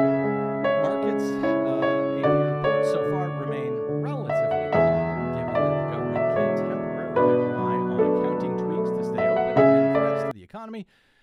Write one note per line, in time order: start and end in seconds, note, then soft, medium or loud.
0.00 2.20 C#3 medium
0.00 0.99 G#4 medium
0.00 0.59 E5 loud
0.24 1.01 G#3 soft
0.63 2.20 C#4 soft
0.63 1.42 C#5 medium
1.02 2.20 G#3 soft
1.43 2.22 E4 medium
1.43 1.80 C#5 medium
1.82 2.25 C#5 medium
2.23 3.04 D3 medium
2.23 3.43 F#4 medium
2.23 2.66 D5 medium
2.64 3.46 A3 soft
2.64 3.43 C#5 medium
3.06 3.87 D3 soft
3.47 4.71 A3 soft
3.89 4.71 D3 soft
4.29 4.53 E5 medium
4.51 4.74 F#5 medium
4.72 7.13 E2 medium
4.72 5.93 G#4 medium
4.72 5.45 E5 medium
5.17 5.96 B2 soft
5.48 5.56 E5 medium
5.55 7.13 D3 soft
5.55 6.18 D5 medium
5.97 7.14 B2 soft
6.15 6.37 E5 medium
6.36 7.15 G#3 soft
6.36 7.19 C#5 medium
7.16 9.51 B2 medium
7.16 7.99 D4 medium
7.16 8.00 B4 medium
7.58 8.36 F#3 soft
7.98 8.76 A3 soft
7.98 9.13 D4 medium
7.98 9.20 A4 medium
8.38 9.52 F#3 soft
8.77 9.53 A3 soft
9.18 9.37 E5 medium
9.36 9.56 F#5 medium
9.56 10.31 C#3 medium
9.56 10.31 G#4 medium
9.56 9.93 E5 loud
9.95 10.31 A3 medium
9.95 10.31 D5 medium